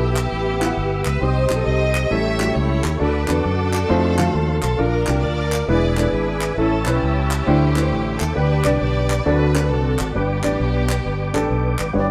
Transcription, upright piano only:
0.00 0.12 B2 medium
0.00 0.22 B3 medium
0.00 0.22 E4 medium
0.00 0.22 A4 medium
0.60 0.99 B3 medium
0.60 0.99 E4 medium
0.60 0.65 F4 medium
0.66 1.02 F#5 medium
1.21 1.91 C3 medium
1.21 1.38 C4 medium
1.21 1.39 D#4 medium
1.21 1.39 G4 medium
1.49 2.00 C4 medium
1.49 2.00 D#4 medium
1.49 1.54 G4 medium
1.56 2.04 A4 medium
2.10 2.80 A2 medium
2.10 2.33 G3 medium
2.10 2.34 A3 medium
2.10 2.34 C#4 medium
2.10 2.34 E4 medium
2.10 2.34 A4 medium
2.39 2.77 G3 medium
2.39 2.78 A3 medium
2.39 2.78 C#4 medium
2.39 2.78 E4 medium
2.39 2.44 F#4 medium
2.46 2.81 G4 medium
2.99 3.69 D3 medium
2.99 3.17 D4 medium
2.99 3.17 F#4 medium
2.99 3.17 A4 medium
3.28 3.79 D4 medium
3.28 3.79 F#4 medium
3.28 3.79 B4 medium
3.89 4.12 A3 medium
3.89 4.12 C4 medium
3.89 4.12 D#4 medium
3.89 4.12 F4 medium
3.89 4.13 C5 loud
4.18 4.56 D#3 medium
4.18 4.57 F3 medium
4.18 4.56 A3 medium
4.18 4.56 C4 medium
4.18 4.57 F5 medium
4.78 5.48 A#2 medium
4.78 4.96 D4 medium
4.78 4.96 F4 medium
4.78 4.96 A#4 medium
5.07 5.58 D4 medium
5.07 5.58 F4 medium
5.07 5.58 G4 medium
5.68 6.38 E3 medium
5.68 5.91 G#3 medium
5.68 5.91 B3 medium
5.68 5.92 D4 medium
5.68 5.92 E4 medium
5.68 5.92 B4 medium
5.97 6.35 G#3 medium
5.97 6.35 B3 medium
5.97 6.35 D4 medium
5.97 6.35 E4 medium
5.97 6.01 A4 medium
6.03 6.38 B4 medium
6.57 7.27 A2 medium
6.57 6.74 C#4 medium
6.57 6.75 E4 medium
6.57 6.75 A4 medium
6.86 6.90 C4 medium
6.86 7.37 E4 medium
6.86 7.37 B4 medium
6.91 7.39 C#4 medium
7.47 8.16 D3 medium
7.47 7.70 A3 loud
7.47 7.70 D4 medium
7.47 7.70 E4 medium
7.47 7.70 G4 medium
7.47 7.70 C5 loud
7.75 8.13 A3 medium
7.75 8.14 E4 medium
7.75 8.14 G4 medium
7.75 7.80 B4 medium
7.81 8.17 C5 medium
8.35 9.05 D3 medium
8.35 8.53 D4 medium
8.35 8.53 G4 medium
8.35 8.53 B4 medium
8.64 9.15 D4 medium
8.64 9.16 G4 medium
8.64 9.16 D5 medium
9.25 9.95 D3 medium
9.25 9.49 C4 medium
9.25 9.49 D4 medium
9.25 9.49 F#4 medium
9.25 9.49 A4 medium
9.25 9.49 D5 loud
9.54 9.92 C4 medium
9.54 9.92 D4 medium
9.54 9.93 F#4 medium
9.54 9.93 A4 medium
9.54 9.59 A#4 medium
9.60 9.95 B4 medium
10.15 10.85 G2 medium
10.15 10.32 D4 medium
10.15 10.33 G4 medium
10.15 10.33 B4 medium
10.43 10.94 D4 medium
10.43 10.95 G4 medium
10.43 10.95 D5 medium
11.34 11.72 D4 medium
11.34 11.72 G4 medium
11.34 11.72 A4 medium
11.93 12.11 G2 medium
11.93 12.11 B3 medium
11.93 12.11 D4 medium
11.93 12.11 G4 medium
11.93 12.02 C#5 medium
12.00 12.11 D5 medium

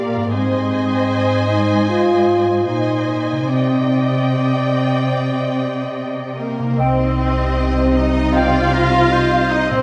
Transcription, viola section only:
0.00 0.31 A#4 medium
0.00 0.35 D5 soft
0.36 2.66 C5 medium
0.36 2.65 D#5 medium
2.67 3.48 C5 soft
2.67 3.48 D#5 soft
3.49 6.37 D5 soft
3.49 6.33 D#5 soft
6.37 6.75 A#3 soft
6.78 7.95 C4 medium
7.97 8.35 D#4 medium
8.35 9.51 F4 medium
9.51 9.70 D#4 medium
9.71 9.82 C4 medium

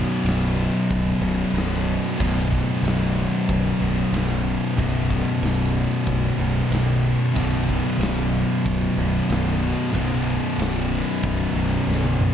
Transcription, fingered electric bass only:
0.24 0.67 B0 medium
0.90 1.11 B0 medium
1.20 1.42 B0 medium
1.53 1.96 B0 loud
2.20 2.62 B0 loud
2.82 3.25 B0 medium
3.49 3.70 B0 medium
3.80 4.02 B0 loud
4.12 4.55 B0 loud
4.78 5.21 B0 loud
5.42 5.84 B0 medium
6.07 6.28 B0 loud
6.38 6.60 B0 medium
6.70 7.13 B0 loud
7.36 7.79 B0 loud
7.98 8.42 B0 loud
8.66 8.87 B0 medium
8.97 9.18 B0 medium
9.30 9.72 B0 loud
9.95 10.37 B0 loud
10.58 11.00 B0 medium
11.24 11.45 B0 loud
11.53 11.75 B0 loud
11.87 12.30 B0 loud

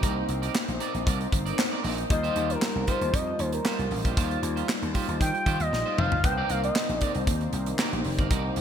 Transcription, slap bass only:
0.03 0.22 C2 loud
0.29 0.48 C2 loud
0.68 0.77 A#1 medium
0.95 1.03 A#1 medium
1.07 1.25 C2 loud
1.32 1.51 G1 medium
1.84 2.03 A#1 medium
2.10 2.29 D#2 loud
2.36 2.55 D#2 loud
2.76 2.84 C2 medium
3.01 3.10 D#2 medium
3.13 3.32 F2 loud
3.39 3.58 D#2 medium
3.79 3.88 C2 medium
3.91 4.01 A1 loud
4.05 4.14 A#1 medium
4.17 4.36 D#2 loud
4.43 4.61 D#2 loud
4.82 4.91 D#2 medium
5.08 5.17 D#2 medium
5.21 5.30 D#3 loud
5.46 5.56 D#3 medium
5.60 5.69 D#2 medium
5.72 5.82 A#1 medium
5.98 6.08 F1 medium
6.12 6.21 G1 loud
6.24 6.43 C2 loud
6.50 6.69 C2 medium
6.89 6.98 A#1 medium
7.15 7.27 C2 medium
7.27 7.46 D#2 medium
7.53 7.72 C2 medium
7.93 8.01 A#1 medium
8.05 8.15 F1 medium
8.18 8.27 G1 medium
8.31 8.49 C2 loud
8.57 8.60 C2 loud

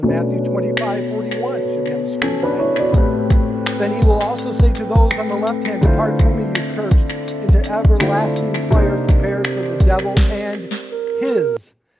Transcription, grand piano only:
0.03 2.89 B2 medium
0.03 2.89 A3 medium
0.03 2.18 C#4 medium
0.07 2.19 D4 medium
0.07 2.19 B4 medium
2.22 2.42 C#4 medium
2.22 2.42 A4 medium
2.43 2.58 D4 medium
2.43 2.57 B4 medium
2.59 2.78 E4 medium
2.59 2.78 C#5 medium
2.80 3.14 F#4 soft
2.80 3.13 D5 medium
2.92 5.78 A2 medium
2.92 5.79 A3 medium
2.92 5.80 C4 medium
2.96 5.80 G4 medium
2.96 5.81 B4 medium
5.81 7.95 D3 medium
5.81 7.96 A3 medium
5.81 7.96 E4 medium
5.85 7.97 F4 medium
5.85 7.98 C5 medium
8.00 8.72 D3 medium
8.00 8.72 A3 soft
8.00 8.73 E4 soft
8.00 8.73 F4 soft
8.00 8.73 C5 medium
8.71 10.13 C3 medium
8.71 10.14 A#3 medium
8.71 10.14 D4 medium
8.75 10.15 D#4 medium
8.75 10.16 C5 medium

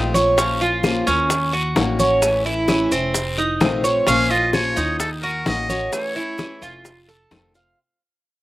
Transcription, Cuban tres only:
0.00 0.13 D#4 medium
0.14 0.37 C#5 medium
0.38 0.60 C#4 medium
0.61 1.06 F4 medium
1.07 1.52 C#4 medium
1.53 1.98 F#4 medium
2.00 2.44 C#5 medium
2.46 2.91 E4 medium
2.92 3.37 C4 medium
3.38 3.83 D#4 medium
3.84 4.07 C#5 medium
4.07 4.30 C#4 medium
4.31 4.75 F4 medium
4.77 5.22 D#4 medium
5.23 5.68 F#4 medium
5.70 6.14 C#5 medium
6.16 6.61 E4 medium
6.62 7.07 F4 medium
7.09 7.53 A4 medium
7.55 7.77 F5 medium

